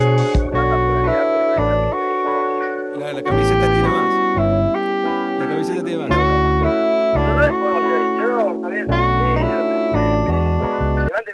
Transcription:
Already playing: B2 D4 F#4 G#4 C5 C#5 F#5 C#6
0.00 closed hi-hat
0.17 muted clean electric guitar stroke, open hi-hat
0.35 muted clean electric guitar stroke, kick, closed hi-hat
0.51 B1 D4 F#4 A4 C#5
0.87 muted clean electric guitar stroke
1.03 D4 E4 F#4 A4 B4
1.13 C#5
1.40 muted clean electric guitar stroke
1.57 A1 D4 F#4 B4
1.74 muted clean electric guitar stroke
1.93 F#4
2.09 muted clean electric guitar stroke
2.25 D4 F#4 A4 B4 C#5
2.44 muted clean electric guitar stroke
2.61 D4 F#4 A4
2.96 muted clean electric guitar stroke
3.14 muted clean electric guitar stroke
3.25 B3 F#4
3.30 A1 C#4 E4 G4 A4
3.67 muted clean electric guitar stroke
3.81 G3 B3 C#4 E4 G4 B4
3.85 C#4 F#4
4.18 muted clean electric guitar stroke
4.36 G1 C#4 E4 G4 B4
4.53 muted clean electric guitar stroke
4.75 G4
4.89 muted clean electric guitar stroke
5.03 B3 C#4 E4 G4 B4
5.23 muted clean electric guitar stroke
5.41 C#4 G4 A4
5.75 muted clean electric guitar stroke
5.93 muted clean electric guitar stroke
6.08 D2 A3 C#4 E4 F#4
6.12 A4
6.45 muted clean electric guitar stroke
6.61 A3 C#4 E4 F#4 B4 C#5
6.98 muted clean electric guitar stroke
7.14 C#2 C#4 D4 F#4 B4
7.32 muted clean electric guitar stroke
7.51 F#4
7.67 muted clean electric guitar stroke
7.82 A3 C#4 E4 F#4 B4
8.02 muted clean electric guitar stroke
8.19 C#4 F#4 A4
8.53 muted clean electric guitar stroke
8.72 muted clean electric guitar stroke
8.88 B1 A3 C#4 D4 F#4 A4
9.24 muted clean electric guitar stroke
9.36 A3 D#4
9.40 D4 E4 F4 F#4 B4 C#5
9.49 F#4
9.76 muted clean electric guitar stroke
9.93 A1 D4 F#4 B4
10.11 muted clean electric guitar stroke
10.26 E2 G#3 B3 D4 F#4
10.32 D4
10.46 muted clean electric guitar stroke
10.60 G#3 B3 D4 F#4 B4, muted fingered electric bass stroke
10.80 C#2, muted clean electric guitar stroke
10.97 B3 D4 G#4

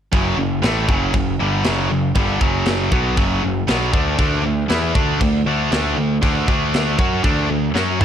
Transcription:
0.13 F#1 F#2 C#3 F#3, kick, china
0.37 F#1 F#2 C#3
0.62 A1 A2 E3 A3, snare, china
0.89 F#1 F#2 C#3 F#3, kick
1.13 F#1 F#2 C#3, kick, china
1.40 G1 G2 D3 G3
1.64 F#1 F#2 C#3 F#3, snare, china
1.90 F#1 F#2 C#3
2.15 G1 G2 D3 G3, kick, china
2.40 F#1 F#2 C#3 F#3, kick
2.66 snare, china
2.91 B1 B2 F#3 B3, kick
3.16 F#1 F#2 C#3 F#3, kick, china
3.42 F#1 F#2 C#3
3.68 B1 B2 F#3 B3, snare, china
3.92 D2 D3 A3 D4, kick
4.18 D2 D3 A3 D4, kick, china
4.43 D2 D3 A3
4.69 E2 E3 B3 E4, snare, china
4.94 D2 D3 A3 D4, kick
5.20 D2 D3 A3, kick, china
5.46 D2 D3 A3 D4
5.71 D2 D3 A3 D4, snare, china
5.97 D2 D3 A3
6.22 D2 D3 A3 D4, kick, china
6.48 D2 D3 A3 D4, kick
6.74 snare, china
6.98 F#2 F#3 C#4 F#4, kick
7.24 D2 D3 A3 D4, kick, china
7.49 D2 D3 A3
7.74 F#2 F#3 C#4 F#4, snare
8.00 A2 A3 E4, mid tom

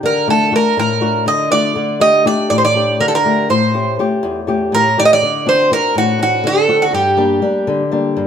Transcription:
0.03 D3 A#4
0.28 A3 D4 F#4 A4
0.52 A3 D4 F#4 A#4
0.77 A2 A#4
1.01 A3 D4 F#4
1.26 D3 D#5
1.51 A3 D4 F#4 D5
1.76 D3
2.00 A3 D4 G4 D#5
2.25 A3 D4 G4 D5
2.50 A2 D5
2.58 C5
2.65 D5
2.75 A3 D4 G4
3.00 D3 A#4
3.08 A4
3.15 A#4
3.25 A3 D4 G4
3.50 A2 C5
3.74 A3 C#4 G4
3.99 A3 C#4 G4
4.23 E2
4.47 A3 C#4 G4
4.72 A2 A#4
4.97 A3 C#4 G4 D5
5.05 D#5
5.13 D5
5.22 D3
5.46 C4 D4 F#4 C5
5.71 C4 D4 F#4 A#4
5.95 A2 F#4
6.19 C4 D4 F#4
6.44 D3 A4
6.68 C4 D4 F#4
6.82 F#4
6.93 G2 G4
7.17 G3 A#3 D4
7.42 G3 A#3 D4
7.67 D3
7.92 G3 A#3 D4
8.17 G2

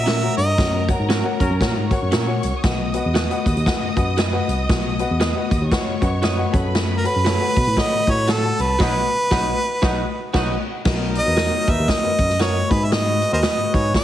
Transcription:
Already playing: A#2 A#4 E5 A#5
0.06 C#4 F#4 A#4, snare, closed hi-hat
0.22 F#4 A#4 C#5 F#5
0.37 G2 D#5, closed hi-hat
0.58 F#2 F#4 A#4 C#5 F#5, kick, snare, closed hi-hat
0.88 F#4 A#4 C#5 F#5, kick, closed hi-hat
0.99 G#2
1.09 F#3 C#4 F#4 A#4, snare, closed hi-hat
1.24 F#4 A#4 C#5 F#5
1.40 F#2 F#3 C#4 A#4, kick, closed hi-hat
1.50 F#2
1.60 A#2 F#4 A#4 C#5 F#5, kick, snare, closed hi-hat
1.76 G#2
1.91 F#4 A#4 C#5 F#5 C#6, kick, closed hi-hat
2.02 F#2
2.12 A#2 C#4 F#4 A#4, snare, closed hi-hat
2.27 F#4 A#4 C#5 F#5
2.43 C2, closed hi-hat
2.62 B1 B2 F#4 B4 D#5 F#5 D#6, kick, snare, closed hi-hat
2.94 F#4 B4 D#5 F#5, closed hi-hat
3.06 E2
3.14 F#4 B4 D#5, snare, closed hi-hat
3.30 F#4 B4 D#5 F#5, closed hi-hat
3.46 D#2, kick, closed hi-hat
3.57 D#2, closed hi-hat
3.66 F#4 B4 D#5 F#5, kick, snare, closed hi-hat
3.82 F#2
3.97 F#2 F#4 B4 D#5 F#5, kick, closed hi-hat
4.17 F#4 B4 D#5, snare, closed hi-hat
4.33 F#4 B4 D#5 F#5
4.49 C2, closed hi-hat
4.69 B1 B2 F#4 B4 D#5 F#5, kick, snare, closed hi-hat
4.99 F#4 B4 D#5 F#5, closed hi-hat
5.10 E2
5.20 F#4 B4 D#5, snare, closed hi-hat
5.35 F#4 B4 D#5 F#5
5.51 D#2, kick, closed hi-hat
5.62 D#2
5.72 F#4 B4 C#5 D#5 F#5 C#6, kick, snare, closed hi-hat
5.87 F#2
6.01 F#2 F#4 B4 D#5 F#5, kick, closed hi-hat
6.22 F#4 B4 D#5, snare, closed hi-hat
6.37 F#4 B4 D#5 F#5
6.52 F#2 F#4 A4 B4 C#5 F#5 B5, kick, closed hi-hat
6.75 snare, closed hi-hat
6.97 A#4
7.04 F#4 A4 B4 C#5 F#5, closed hi-hat
7.16 F#2
7.25 F#4 A4 C#5, snare, closed hi-hat
7.40 F#4 A4 C#5 F#5
7.57 B2, kick, closed hi-hat
7.67 A2, closed hi-hat
7.77 F#4 A4 C#5 D#5 F#5, kick, snare, closed hi-hat
7.93 A2
8.07 A2 F#4 A4 C#5 F#5, kick, closed hi-hat
8.27 F#4 A4 C#5 A5, snare, closed hi-hat
8.43 F#4 A4 C#5 F#5
8.59 C2 B4, closed hi-hat
8.79 B1 B2 F#3 D#4 F#4 B4 D#5 F#5, kick, snare, crash
9.31 B1 F#3 D#4 F#4 B4 D#5 F#5, kick, snare
9.81 B1 F#3 D#4 F#4 B4 D#5 F#5, kick, snare
10.33 B1 F#3 D#4 F#4 B4 D#5 F#5, kick, snare, crash
10.85 B1 B2 F#3 D#4 F#4 A#4 B4 D#5, kick, snare, crash
11.15 D#5, closed hi-hat
11.26 E2 F#4 A#4 B4 D#5
11.37 F#4 A#4 D#5, snare, closed hi-hat
11.67 D#2 F#4 A#4 B4 D#5 E5, kick, closed hi-hat
11.79 D#2
11.88 D#5, kick, snare, closed hi-hat
12.03 F#2 F#4 A#4 B4 D#5
12.19 F#2, kick, closed hi-hat
12.30 snare
12.39 F#4 A#4 B4 C#5 D#5, snare, closed hi-hat
12.70 G#2 G#3 F#4 G#4 B4 D#5, kick, closed hi-hat
12.85 E5
12.92 D#5, snare, closed hi-hat
13.22 closed hi-hat
13.32 D#2 F#4 G#4 A#4 B4 C5 D#5
13.43 F#4 B4 D#5, snare, closed hi-hat
13.58 G#2
13.73 G#2 F#4 G#4 B4 C#5 D#5, kick, closed hi-hat
13.94 D#5, kick, snare, closed hi-hat

